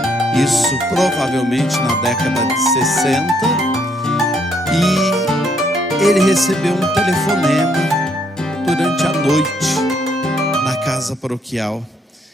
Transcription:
<<
  \new Staff \with { instrumentName = "Mandolin" } { \time 4/4 \key c \dorian \tempo 4 = 194 g''8 g''4. bes''8 f''8 g''8 g''8~ | g''4 r8 d'''8 c'''8 a''8 g''8 bes''8 | c'''8 bes''8 a''8 fis''8 g''8 a''8 bes''8 c'''8 | d'''4. a''8 g''8 fis''8 f''8 ees''8 |
d''8 bes'8 a'8 c''8 d''8 f'8 bes'8 d''8 | ees''8 c''8 r4 ees''8 g''8 a''8 f''8 | ees''8 f''8 g''8 a''4 r4. | g''8 ees''8 ees''8 d''8 c''8 c''4 a'8 |
c''8 c''4 d''8 ees''4. r8 | }
  \new Staff \with { instrumentName = "Steel-string acoustic guitar" } { \time 4/4 \key c \dorian << { r4 <d bes d' f'>8 <d' f'>8 r4 <d bes d' f'>4 | r4 <ees g c' g'>4 r4 <ees g c' g'>8 <c' g'>8 | r4 <ees g c' g'>8 <c' g'>8 r4 <ees g c' g'>8 <c' g'>8 | r4 <d bes d' f'>8 <d' f'>8 r4 <d bes d' f'>4 |
r4 <d bes d' f'>8 <d' f'>8 r4 <d bes d' f'>8 <d' f'>8 | r4 <ees g c' g'>4 r4 <ees g c' g'>8 <c' g'>8 | r4 <ees g c' g'>4 r4 <ees g c' g'>8 <c' g'>8 | r4 <ees g c' g'>4 r4 <ees g c' g'>8 <c' g'>8 |
r4 <ees g c' g'>4 r2 | } \\ { bes,2 f,2 | c2 g,2 | c2 g,2 | bes,2 f,2 |
bes,2 f,2 | c2 g,2 | c2 g,2 | c2 g,2 |
c2 a,4 g,4 | } >> }
>>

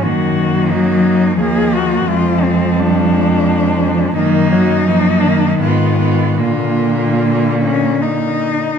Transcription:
<<
  \new Staff \with { instrumentName = "Cello" } { \time 3/4 \key ees \minor \tempo 4 = 85 ges'4 ees'4 aes'8 ges'8 | f'8 c'8 d'2 | ees'2 f'4 | f'4. des'8 ees'4 | }
  \new Staff \with { instrumentName = "Cello" } { \time 3/4 \key ees \minor bes2 bes4 | aes4 g8 aes4. | bes4 bes4 ces'8 ces'8 | bes2~ bes8 r8 | }
  \new Staff \with { instrumentName = "Cello" } { \clef bass \time 3/4 \key ees \minor ees4 ges4 f4~ | f2. | ees8 ges8 f8 ees4. | d2~ d8 r8 | }
  \new Staff \with { instrumentName = "Cello" } { \clef bass \time 3/4 \key ees \minor ges,2 ees,4 | f,2. | ges,2 aes,4 | bes,2~ bes,8 r8 | }
>>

